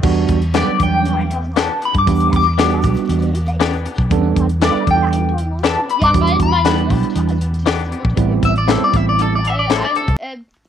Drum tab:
CC |x---------------|----------------|----------------|----------------|
HH |--xxx-x-x-x-x-xx|xxx-xxxxxxxxxxx-|x-xxx-x-x-x-x-xx|xxx-xxoxxxxxxxx-|
SD |----o-------o---|----o-------o---|----o-------o---|----o-------o---|
BD |o-o---o--------o|o-o---o--------o|o-o---o--------o|o-o---o--------o|

CC |----------------|
HH |x-xxx-x-x-x-x-xx|
SD |----o-------o---|
BD |o-o---o--------o|